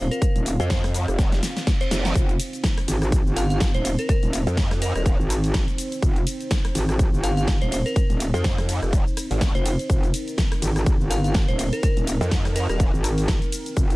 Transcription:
Already playing: analog synth pad C4 F4 F5
0.11 synth bell A#4, closed hi-hat, shaker
0.22 kick, closed hi-hat, shaker
0.36 wobble bass D#1, closed hi-hat, shaker
0.46 open hi-hat, shaker
0.60 wobble bass F2, synth bell C5, closed hi-hat, shaker
0.70 synth bell C5, kick, snare, closed hi-hat, shaker
0.84 cross-stick, snare, open hi-hat, shaker
0.94 open hi-hat, shaker
1.08 wobble bass F1, cross-stick, closed hi-hat, shaker
1.19 kick, snare, closed hi-hat, reverse cymbal, shaker
1.32 snare, closed hi-hat, shaker
1.43 snare, open hi-hat, shaker
1.57 snare, open hi-hat, shaker
1.67 kick, snare, closed hi-hat, shaker
1.81 synth bell C5, closed hi-hat, shaker
1.91 wobble bass F1, snare, open hi-hat, shaker
2.05 snare, closed hi-hat, shaker
2.15 wobble bass F1, analog synth pad D#4 C5, kick, closed hi-hat, shaker
2.29 closed hi-hat, shaker
2.40 open hi-hat, ride, shaker
2.53 closed hi-hat, shaker
2.64 kick, snare, closed hi-hat, shaker
2.78 cross-stick, open hi-hat, shaker
2.88 wobble bass G#1, open hi-hat, ride, shaker
3.02 cross-stick, closed hi-hat, shaker
3.12 kick, closed hi-hat, shaker
3.26 wobble bass G1, shaker
3.36 synth bell F5, cross-stick, open hi-hat, ride, shaker
3.50 synth bell F5, closed hi-hat, shaker
3.60 kick, snare, closed hi-hat, shaker
3.74 wobble bass D#1, synth bell C5, closed hi-hat, shaker
3.85 synth bell C5, open hi-hat, ride, shaker
3.99 synth bell A#4, closed hi-hat, shaker
4.09 synth bell A#4, kick, closed hi-hat, shaker
4.23 wobble bass D#1, closed hi-hat, shaker
4.33 open hi-hat, ride, shaker
4.47 wobble bass F2, closed hi-hat, shaker
4.57 kick, snare, closed hi-hat, shaker
4.71 cross-stick, snare, open hi-hat, shaker
4.82 synth bell A#4, open hi-hat, ride, shaker
4.95 wobble bass D#1, synth bell A#4, cross-stick, closed hi-hat, shaker
5.06 kick, closed hi-hat, shaker
5.20 wobble bass G#1, shaker
5.30 cross-stick, open hi-hat, ride, shaker
5.44 open hi-hat, shaker
5.54 kick, snare, closed hi-hat, shaker
5.68 closed hi-hat, shaker
5.78 open hi-hat, ride, shaker
5.92 closed hi-hat, shaker
6.02 wobble bass F1, kick, closed hi-hat, shaker
6.16 closed hi-hat, shaker
6.27 open hi-hat, ride, shaker
6.41 closed hi-hat, shaker
6.51 kick, snare, closed hi-hat, shaker
6.65 cross-stick, open hi-hat, shaker
6.75 wobble bass G#1, open hi-hat, ride, shaker
6.89 cross-stick, closed hi-hat, shaker
6.99 kick, closed hi-hat, shaker
7.13 wobble bass G1, shaker
7.24 synth bell F5, cross-stick, open hi-hat, ride, shaker
7.37 synth bell F5, closed hi-hat, shaker
7.48 kick, snare, closed hi-hat, shaker
7.61 wobble bass D#1, synth bell C5, closed hi-hat, shaker
7.72 synth bell C5, open hi-hat, ride, shaker
7.86 synth bell A#4, closed hi-hat, shaker
7.96 kick, closed hi-hat, shaker
8.10 wobble bass D#1, closed hi-hat, shaker
8.20 open hi-hat, ride, shaker
8.34 wobble bass F2, synth bell C5, closed hi-hat, shaker
8.44 synth bell C5, kick, snare, closed hi-hat, shaker
8.58 cross-stick, snare, open hi-hat, shaker
8.69 open hi-hat, ride, shaker
8.82 wobble bass F1, cross-stick, closed hi-hat, shaker
8.93 kick, closed hi-hat, shaker
9.07 shaker
9.17 cross-stick, open hi-hat, ride, shaker
9.31 wobble bass G#1, open hi-hat, shaker
9.41 kick, snare, closed hi-hat, shaker
9.55 wobble bass F1, synth bell C5, closed hi-hat, shaker
9.66 open hi-hat, ride, shaker
9.79 closed hi-hat, shaker
9.90 wobble bass F1, analog synth pad A#4, kick, closed hi-hat, shaker
10.03 closed hi-hat, shaker
10.14 open hi-hat, ride, shaker
10.28 closed hi-hat, shaker
10.38 kick, snare, closed hi-hat, shaker
10.52 cross-stick, open hi-hat, shaker
10.62 wobble bass G#1, open hi-hat, ride, shaker
10.76 cross-stick, closed hi-hat, shaker
10.86 kick, closed hi-hat, shaker
11.00 wobble bass G1, shaker
11.10 synth bell F5, cross-stick, open hi-hat, ride, shaker
11.24 synth bell F5, closed hi-hat, shaker
11.34 kick, snare, closed hi-hat, shaker
11.48 wobble bass D#1, synth bell C5, closed hi-hat, shaker
11.59 synth bell C5, open hi-hat, ride, shaker
11.73 synth bell A#4, closed hi-hat, shaker
11.83 synth bell A#4, kick, closed hi-hat, shaker
11.97 wobble bass D#1, closed hi-hat, shaker
12.07 open hi-hat, ride, shaker
12.21 wobble bass F2, closed hi-hat, shaker
12.31 kick, snare, closed hi-hat, shaker
12.45 cross-stick, snare, open hi-hat, shaker
12.56 synth bell A#4, open hi-hat, ride, shaker
12.69 wobble bass D#1, synth bell A#4, cross-stick, closed hi-hat, shaker
12.80 kick, closed hi-hat, shaker
12.94 wobble bass G#1, shaker
13.04 cross-stick, open hi-hat, ride, shaker
13.18 open hi-hat, shaker
13.28 kick, snare, closed hi-hat, shaker
13.42 closed hi-hat, shaker
13.52 open hi-hat, ride, shaker
13.66 closed hi-hat, shaker
13.77 wobble bass F1, kick, closed hi-hat, shaker
13.90 closed hi-hat, shaker

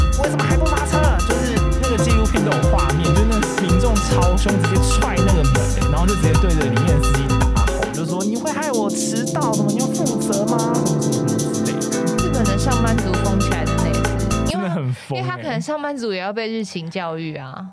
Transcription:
Already playing: log drum bass D2, ambient pad D3 F3 A3 C4 E5
0.13 shaker
0.24 log drum bass D3, synth stab E4 F4 C5, cross-stick, shaker
0.39 cross-stick, high agogo, shaker
0.50 log drum bass D2, synth stab E4 F4 C5, kick, shaker
0.66 high agogo, shaker
0.77 cross-stick, shaker
0.92 log drum bass D2, synth stab E4 F4 C5, high agogo, shaker
1.04 kick, low woodblock, shaker
1.19 high agogo, shaker
1.30 log drum bass C2, synth stab E4 F4 C5, cross-stick, open hi-hat, shaker
1.45 shaker
1.57 log drum bass D2, ambient pad D4, synth stab E4 F4 C5, kick, high agogo, shaker
1.72 shaker
1.83 high agogo, shaker
1.98 log drum bass D2, synth stab E4 F4 C5, shaker
2.10 kick, high agogo, shaker
2.25 shaker
2.36 log drum bass D3, synth stab E4 F4 C5, cross-stick, shaker
2.52 cross-stick, high agogo, shaker
2.63 log drum bass D2, synth stab E4 F4 C5, kick, shaker
2.78 high agogo, shaker
2.90 cross-stick, shaker
3.04 log drum bass D2, synth stab E4 F4 C5, high agogo, shaker
3.16 kick, low woodblock, shaker
3.32 high agogo, shaker
3.42 ambient pad G3 C4, synth stab C4 G4 B4, cross-stick, open hi-hat, shaker
3.57 cross-stick, shaker
3.69 log drum bass A1, synth stab C4 G4 B4, kick, high agogo, shaker
3.84 shaker
3.96 high agogo, shaker
4.11 log drum bass A1, synth stab C4 G4 B4, shaker
4.22 kick, high agogo, shaker
4.38 shaker
4.49 log drum bass A2, synth stab C4 G4 B4, cross-stick, shaker
4.64 cross-stick, high agogo, shaker
4.75 log drum bass A1, synth stab C4 G4 B4, kick, shaker
4.91 high agogo, shaker
5.02 cross-stick, shaker
5.17 log drum bass A1, synth stab C4 G4 B4, high agogo, shaker
5.28 kick, low woodblock, shaker
5.44 high agogo, shaker
5.55 log drum bass G1, synth stab C4 G4 B4, cross-stick, open hi-hat, shaker
5.70 shaker
5.81 log drum bass A1, synth stab C4 G4 B4, kick, high agogo, shaker
5.97 shaker
6.08 high agogo, shaker
6.23 log drum bass A1, synth stab C4 G4 B4, shaker
6.34 kick, high agogo, low woodblock, shaker
6.50 shaker
6.61 log drum bass A2, synth stab C4 G4 B4, cross-stick, shaker
6.76 cross-stick, high agogo, shaker
6.87 log drum bass A1, synth stab C4 G4 B4, kick, shaker
7.03 high agogo, shaker
7.14 cross-stick, shaker
7.29 log drum bass A1, synth stab C4 G4 B4, high agogo, shaker
7.41 kick, low woodblock, shaker
7.56 kick, high agogo, shaker
7.67 synth stab F4 G4 C#5, cross-stick, open hi-hat, shaker
7.82 cross-stick, shaker
7.93 ambient pad D3 F3 A3 C4 E5, tine electric piano A3 D4 E4 F4 C5, shaker
8.09 shaker
8.21 shaker
8.35 shaker
8.47 shaker
8.62 shaker
8.73 tine electric piano A3 D4 E4 F4 C5, shaker
8.89 shaker
9.00 shaker
9.16 shaker
9.27 shaker
9.41 tine electric piano A3 D4 E4 F4 C5, shaker
9.53 shaker
9.69 shaker
9.80 shaker
9.95 shaker
10.06 tine electric piano A3 D4 E4 F4 A4, shaker
10.21 shaker
10.33 shaker
10.48 tine electric piano A3 D4 E4 F4 B4, shaker
10.59 shaker
10.74 tine electric piano A3 D4 E4 F4 F#4, shaker
10.83 tine electric piano G4, shaker
11.02 shaker
11.12 shaker
11.28 shaker
11.39 shaker
11.54 shaker
11.66 shaker
11.81 shaker
11.92 ambient pad G3, tine electric piano A3 C4 E4 G4 B4, shaker
12.07 shaker
12.19 fingered electric bass A1, high agogo, shaker
12.34 shaker
12.45 high agogo, shaker
12.60 shaker
12.72 high agogo, shaker
12.87 shaker
12.98 tine electric piano A3 C4 E4 G4 D5, cross-stick, shaker
13.14 cross-stick, high agogo, shaker
13.25 shaker
13.40 high agogo, shaker
13.52 cross-stick, shaker
13.66 tine electric piano A3 C4 E4 G4 D5, high agogo, shaker
13.78 low woodblock, shaker
13.94 high agogo, shaker
14.05 cross-stick, shaker
14.19 shaker
14.31 fingered electric bass A1, tine electric piano A3 C4 E4 G4 C5, high agogo, shaker
14.46 shaker

